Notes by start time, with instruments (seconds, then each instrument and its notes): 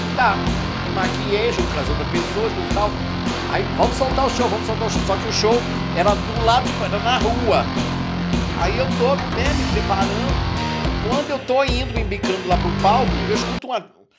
Already playing: fingered electric bass F2, distorted electric guitar F2 C3 F3
0.15 fingered electric bass F1, distorted electric guitar F2 C3
0.21 distorted electric guitar F3
0.30 distorted electric guitar F3
0.35 distorted electric guitar C3
0.44 fingered electric bass F1, distorted electric guitar F2 C3, kick, snare, crash
0.49 distorted electric guitar F3
0.58 distorted electric guitar F3
0.62 distorted electric guitar C3
0.72 fingered electric bass F1, distorted electric guitar F2 C3
0.76 distorted electric guitar F3
0.86 distorted electric guitar F3
0.91 distorted electric guitar C3
1.00 fingered electric bass F1, distorted electric guitar F2 C3, snare, crash
1.04 distorted electric guitar F3
1.30 fingered electric bass C2
1.42 distorted electric guitar F3
1.47 distorted electric guitar C3
1.58 fingered electric bass F2, kick, snare, crash
1.70 distorted electric guitar C3 F3
1.85 fingered electric bass C2, distorted electric guitar F2 C3, kick
1.89 distorted electric guitar F3
1.99 distorted electric guitar F3
2.04 distorted electric guitar C3
2.13 fingered electric bass F1, distorted electric guitar F2 C3, snare, crash
2.18 distorted electric guitar F3
2.40 distorted electric guitar F2 C3
2.45 distorted electric guitar F3
2.54 distorted electric guitar F3
2.59 distorted electric guitar C3
2.68 fingered electric bass F1, distorted electric guitar F2 C3, kick, snare, crash
2.73 distorted electric guitar F3
2.83 distorted electric guitar F3
2.87 distorted electric guitar C3
2.96 distorted electric guitar F2 C3
3.01 distorted electric guitar F3
3.11 distorted electric guitar F3
3.16 distorted electric guitar C3
3.25 fingered electric bass F1, distorted electric guitar F2 C3, snare, crash
3.30 distorted electric guitar F3
3.54 fingered electric bass F1
3.68 distorted electric guitar F3
3.73 distorted electric guitar C3
3.83 fingered electric bass D#2, kick, snare, crash
3.95 distorted electric guitar F3
4.00 distorted electric guitar C3
4.09 fingered electric bass F1, distorted electric guitar F2 C3, kick
4.14 distorted electric guitar F3
4.23 distorted electric guitar F3
4.29 distorted electric guitar C3
4.38 distorted electric guitar F2 C3, fingered electric bass F2, snare, crash
4.43 distorted electric guitar F3
4.66 fingered electric bass F1, distorted electric guitar F2 C3
4.70 distorted electric guitar F3
4.80 distorted electric guitar F3
4.85 distorted electric guitar C3
4.94 fingered electric bass F1, distorted electric guitar F2 C3, kick, snare, crash
4.98 distorted electric guitar F3
5.09 distorted electric guitar F3
5.14 distorted electric guitar C3
5.23 fingered electric bass F1, distorted electric guitar F2 C3
5.28 distorted electric guitar F3
5.37 distorted electric guitar F3
5.42 distorted electric guitar C3
5.50 fingered electric bass F1, distorted electric guitar F2 C3, snare, crash
5.55 distorted electric guitar F3
5.80 fingered electric bass C2
5.93 distorted electric guitar F3
5.97 distorted electric guitar C3
6.08 fingered electric bass F2, kick, snare, crash
6.22 distorted electric guitar F3
6.27 distorted electric guitar C3
6.35 fingered electric bass C2, distorted electric guitar F2 C3, kick
6.40 distorted electric guitar F3
6.50 distorted electric guitar F3
6.55 distorted electric guitar C3
6.64 fingered electric bass F1, distorted electric guitar F2 C3, snare, crash
6.69 distorted electric guitar F3
6.92 distorted electric guitar F2 C3
6.97 distorted electric guitar F3
7.06 distorted electric guitar F3
7.11 distorted electric guitar C3
7.21 fingered electric bass F1, distorted electric guitar F2 C3, kick, snare, crash
7.26 distorted electric guitar F3
7.35 distorted electric guitar F3
7.39 distorted electric guitar C3
7.49 distorted electric guitar F2 C3
7.54 distorted electric guitar F3
7.62 distorted electric guitar F3
7.67 distorted electric guitar C3
7.76 fingered electric bass F1, distorted electric guitar F2 C3, snare, crash
7.81 distorted electric guitar F3
8.06 fingered electric bass F1
8.18 distorted electric guitar F3
8.22 distorted electric guitar C3
8.33 fingered electric bass D#2, kick, snare, crash
8.45 distorted electric guitar F3
8.50 distorted electric guitar C3
8.59 fingered electric bass F1, distorted electric guitar F2 C3, kick
8.64 distorted electric guitar F3
8.72 distorted electric guitar F3
8.76 distorted electric guitar C3
8.87 distorted electric guitar F2 C3, fingered electric bass F2, snare
8.92 distorted electric guitar F3
9.14 distorted electric guitar F2 C3
9.18 fingered electric bass F1, distorted electric guitar F3, mid tom
9.29 distorted electric guitar F3, floor tom
9.34 distorted electric guitar C3
9.42 fingered electric bass F1, distorted electric guitar F2 C3 F3, kick, crash
9.70 fingered electric bass A#1, distorted electric guitar A#2 F3 A#3, kick
10.01 snare, crash
10.27 fingered electric bass F1, distorted electric guitar F2 C3 F3, kick
10.55 fingered electric bass D#2, distorted electric guitar D#3 A#3 D#4, crash
10.84 fingered electric bass F1, distorted electric guitar F2 C3 F3, kick
11.12 snare, crash
11.67 kick, crash
11.96 kick
12.23 snare, crash
12.50 fingered electric bass G1, distorted electric guitar G2 D3 G3, kick
12.79 crash
13.07 fingered electric bass A#1, distorted electric guitar A#2 F3 A#3, kick
13.35 snare, crash